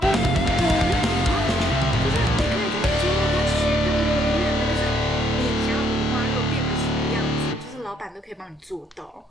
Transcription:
Already playing: lead electric guitar E5
0.01 picked electric bass G1, distorted electric guitar G2 D3, kick
0.12 picked electric bass F1, distorted electric guitar F2 C3, lead electric guitar F5, snare, open hi-hat
0.25 picked electric bass F1, distorted electric guitar F2 C3, kick
0.36 picked electric bass F1, distorted electric guitar F2 C3, lead electric guitar F5, kick
0.47 picked electric bass F1, distorted electric guitar F2 C3, kick
0.58 picked electric bass A#1, distorted electric guitar A#2 F3, kick, open hi-hat
0.70 picked electric bass F1, distorted electric guitar F2 C3, kick
0.81 picked electric bass F1, distorted electric guitar F2 C3, kick
0.92 picked electric bass G1, distorted electric guitar G2 D3, kick
1.01 picked electric bass F1, distorted electric guitar F2 C3 F3, snare, open hi-hat
1.26 picked electric bass G1, distorted electric guitar G2 D3 G3, kick
1.35 lead electric guitar E5
1.47 picked electric bass F1, distorted electric guitar F2 C3 F3, snare
1.60 snare
1.70 picked electric bass C2, distorted electric guitar C3 G3 C4
1.82 high tom
1.92 picked electric bass F1, distorted electric guitar F2 C3 F3, mid tom
2.15 picked electric bass A#1, distorted electric guitar A#2 F3 A#3, floor tom
2.27 floor tom
2.37 picked electric bass D1, distorted electric guitar D2 A2 D3, lead electric guitar D5, kick, snare
2.82 picked electric bass D1, distorted electric guitar D2 A2, lead electric guitar D5, kick, crash
2.86 distorted electric guitar D3

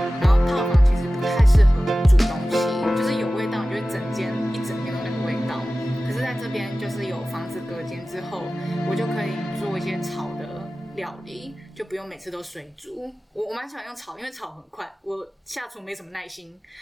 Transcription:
Already playing: string section C3 F3 A3 F4, grand piano F3 F4 A4 C5, downlifter
0.22 grand piano F3 F4 A4, kick
0.27 grand piano C5
0.56 nylon-string guitar F4 A4 C5 F5
0.74 kick
1.22 nylon-string guitar F4 A4 C5 F5
1.39 muted nylon-string guitar stroke, kick
1.55 kick
1.87 nylon-string guitar F4 A4 C5 F5
2.05 kick
2.20 grand piano F5, snare
2.51 grand piano F3 F4 A4 C5, nylon-string guitar F4 A4 C5 F5
2.83 string section B2 C3 E4, grand piano A3 E4 B4
2.88 grand piano C5
8.07 string section D3 F3 A3 F4

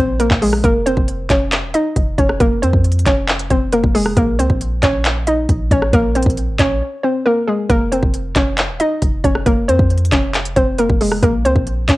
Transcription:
Already playing: 808-style bass A#1, synth pluck C5
0.00 synth pluck C4
0.20 synth pluck A#3 A#4, closed hi-hat
0.31 808-style bass A#1, kick, clap
0.42 synth pluck G#3 G#4, open hi-hat
0.53 cross-stick
0.64 808-style bass F1, synth pluck A#3 A#4, kick, closed hi-hat
0.86 synth pluck C4 C5, closed hi-hat
0.97 808-style bass F1, kick
1.08 closed hi-hat
1.30 808-style bass F1, synth pluck C#4 C#5, kick, clap, closed hi-hat
1.52 clap, closed hi-hat
1.63 808-style bass D#1
1.74 synth pluck D#4 D#5, closed hi-hat
1.96 808-style bass F1, kick, closed hi-hat
2.18 808-style bass F1, synth pluck C#4 C#5, kick, closed hi-hat
2.29 cross-stick
2.40 808-style bass F1, synth pluck A#3 A#4, kick, closed hi-hat
2.62 808-style bass F2, synth pluck C4 C5, closed hi-hat
2.73 808-style bass F2, kick
2.84 closed hi-hat
2.92 closed hi-hat
2.99 closed hi-hat
3.06 808-style bass F1, synth pluck C#4 C#5, kick, clap, closed hi-hat
3.28 clap, closed hi-hat
3.39 closed hi-hat
3.50 808-style bass F1, synth pluck C4 C5, kick, closed hi-hat
3.73 synth pluck A#3 A#4, closed hi-hat
3.84 808-style bass F1, kick
3.95 synth pluck G#3 G#4, open hi-hat
4.06 cross-stick
4.17 808-style bass A#1, synth pluck A#3 A#4, kick, closed hi-hat
4.39 808-style bass C#2, synth pluck C4 C5, closed hi-hat
4.50 808-style bass A#1, kick
4.61 closed hi-hat
4.83 808-style bass A#1, synth pluck C#4 C#5, kick, clap, closed hi-hat
5.05 clap, closed hi-hat
5.27 synth pluck D#4 D#5, closed hi-hat
5.49 808-style bass A#1, kick, closed hi-hat
5.71 808-style bass A#1, synth pluck C#4 C#5, kick, closed hi-hat
5.82 cross-stick
5.93 808-style bass A#1, synth pluck A#3 A#4, kick, closed hi-hat
6.15 synth pluck C4 C5, closed hi-hat
6.22 808-style bass A#1, kick, closed hi-hat
6.30 closed hi-hat
6.37 closed hi-hat
6.48 808-style bass G#1
6.59 808-style bass A#1, synth pluck C#4 C#5, kick, clap, closed hi-hat
7.03 synth pluck C4 C5
7.26 synth pluck A#3 A#4
7.48 synth pluck G#3 G#4
7.70 808-style bass F1, synth pluck A#3 A#4, kick, closed hi-hat
7.92 synth pluck C4 C5, closed hi-hat
8.03 808-style bass F1, kick
8.14 closed hi-hat
8.36 808-style bass F1, synth pluck C#4 C#5, kick, clap, closed hi-hat
8.58 clap, closed hi-hat
8.69 808-style bass D#1
8.80 synth pluck D#4 D#5, closed hi-hat
9.02 808-style bass F1, kick, closed hi-hat
9.24 808-style bass F1, synth pluck C#4 C#5, kick, closed hi-hat
9.35 cross-stick
9.46 808-style bass F1, synth pluck A#3 A#4, kick, closed hi-hat
9.68 808-style bass F2, synth pluck C4 C5, closed hi-hat
9.79 808-style bass F2, kick
9.90 closed hi-hat
9.98 closed hi-hat
10.05 closed hi-hat
10.12 808-style bass F1, synth pluck C#4 C#5, kick, clap, closed hi-hat
10.34 clap, closed hi-hat
10.45 closed hi-hat
10.56 808-style bass F1, synth pluck C4 C5, kick, closed hi-hat
10.78 synth pluck A#3 A#4, closed hi-hat
10.90 808-style bass F1, kick
11.01 synth pluck G#3 G#4, open hi-hat
11.12 cross-stick
11.23 808-style bass A#1, synth pluck A#3 A#4, kick, closed hi-hat
11.45 808-style bass C#2, synth pluck C4 C5, closed hi-hat
11.56 808-style bass A#1, kick
11.67 closed hi-hat
11.89 808-style bass A#1, synth pluck C#4 C#5, kick, clap, closed hi-hat

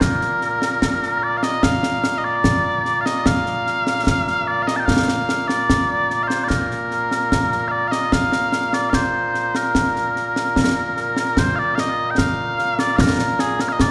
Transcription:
Already playing: bagpipes A#2 A#3
0.01 bagpipes A#4, concert bass drum, snare
0.21 snare
0.41 snare
0.62 snare
0.82 concert bass drum, snare
1.03 snare
1.23 bagpipes D5
1.37 bagpipes F5
1.43 bagpipes D#5, snare
1.63 bagpipes F5, concert bass drum, snare
1.83 snare
2.04 snare
2.18 bagpipes D#5
2.25 bagpipes D5
2.44 concert bass drum, snare
2.85 snare
3.01 bagpipes F5
3.06 bagpipes D#5, snare
3.26 bagpipes F5, concert bass drum, snare
3.46 snare
3.67 snare
3.87 snare
4.07 concert bass drum, snare
4.27 snare
4.48 bagpipes D5
4.63 bagpipes F5
4.67 bagpipes D#5, snare
4.76 bagpipes G5 A5
4.86 bagpipes F5, concert bass drum, snare
5.08 snare
5.29 snare
5.48 bagpipes D5, snare
5.70 concert bass drum, snare
6.10 snare
6.23 bagpipes F5
6.28 bagpipes C5, snare
6.44 bagpipes D5
6.48 bagpipes A#4, concert bass drum, snare
6.71 snare
6.91 snare
7.11 snare
7.32 concert bass drum, snare
7.52 snare
7.68 bagpipes D5 F5
7.88 bagpipes D#5 F5
7.92 snare
8.12 bagpipes F5, concert bass drum, snare
8.32 snare
8.52 snare
8.73 bagpipes D5, snare
8.90 bagpipes F5, concert bass drum, snare
8.94 bagpipes C5
9.34 snare
9.55 bagpipes A#4, snare
9.75 concert bass drum, snare
9.96 snare
10.16 snare
10.36 snare
10.56 concert bass drum, snare
10.97 snare
11.17 snare
11.37 bagpipes C5, concert bass drum, snare
11.56 bagpipes D5 F5
11.75 bagpipes F5, snare
11.80 bagpipes D#5
12.11 bagpipes G5
12.18 bagpipes F5, concert bass drum, snare
12.59 snare
12.79 bagpipes D5, snare
12.97 bagpipes A#4 F5, concert bass drum, snare
13.19 snare
13.39 bagpipes G#4, snare
13.60 bagpipes A#4, snare
13.69 bagpipes D#5 F5
13.80 bagpipes D5, concert bass drum, snare

